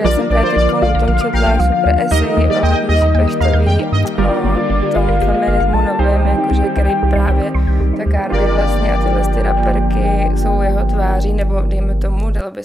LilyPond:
<<
  \new Staff \with { instrumentName = "Soft synth lead" } { \time 4/4 \key g \minor \tempo 4 = 116 d''8 d''4 f''8 f''8 g''8 f''4 | ees''4 g''8 ees''4. r4 | d''8 d''4 f''4 f''8 a''8 g''8~ | g''2.~ g''8 r8 |
g''1~ | g''1 | }
  \new Staff \with { instrumentName = "Analog polysynth" } { \time 4/4 \key g \minor d''16 r8 c''16 d''8 d''16 r8. f''8 r4 | ees''16 r8 d''16 ees''8 ees''16 r8. f''8 g''16 r16 ees''16 r16 | r1 | r1 |
d''2. r4 | r1 | }
  \new Staff \with { instrumentName = "Synth keys" } { \time 4/4 \key g \minor <d' f' bes'>1 | <ees' g' bes'>1 | <f' g' bes'>2.~ <f' g' bes'>8 <ees' g' c''>8~ | <ees' g' c''>2.~ <ees' g' c''>8 r8 |
<f' g' bes'>1~ | <f' g' bes'>1 | }
  \new Staff \with { instrumentName = "Synth arpeggio sound" } { \time 4/4 \key g \minor f16 d'16 bes16 f'16 d'16 f''16 f'16 bes''16 f''16 d'''16 bes''16 f'''16 f16 d'16 r16 f'16 | g16 ees'16 bes16 g'16 ees'16 g''16 g'16 bes''16 g''16 ees'''16 bes''16 g'''16 g16 ees'16 r16 g'16 | g16 d'16 bes16 f'16 d'16 g'16 f'16 bes'16 g'16 d''16 bes'16 f''16 g16 d'16 r16 g'16 | g16 ees'16 c'16 g'16 ees'16 g''16 g'16 c'''16 g''16 ees'''16 c'''16 g'''16 g16 ees'16 r16 g'16 |
<bes d' f' g'>1~ | <bes d' f' g'>1 | }
  \new Staff \with { instrumentName = "Analog synth pad" } { \time 4/4 \key g \minor << { <d bes f'>1 | <ees bes g'>1 | <d bes f'>2.~ <d bes f'>8 <ees c' g'>8~ | <ees c' g'>1 |
<f bes d' g'>1~ | <f bes d' g'>1 | } \\ { f1 | g1~ | g2.~ g8 g8~ | g1 |
r1 | r1 | } >> }
  \new Staff \with { instrumentName = "Analog synth bass" } { \clef bass \time 4/4 \key g \minor bes,,16 r16 bes,,16 r16 bes,,16 r16 bes,,16 bes,,16 bes,,16 r16 bes,,16 bes,,16 c,16 r16 d,16 r16 | ees,16 r16 ees,16 r16 ees,16 r16 ees,16 ees,16 ees,16 r16 ees,16 ees,16 f,16 r16 g,16 r16 | g,,16 r16 g,,16 r16 g,,16 r16 g,,16 g,,16 g,,16 r16 g,,16 g,,16 bes,,16 r16 c,8~ | c,16 r16 c,16 r16 c,16 r16 c,16 c,16 c,16 r16 c,16 c,16 c,16 r16 d,16 r16 |
g,,1~ | g,,1 | }
>>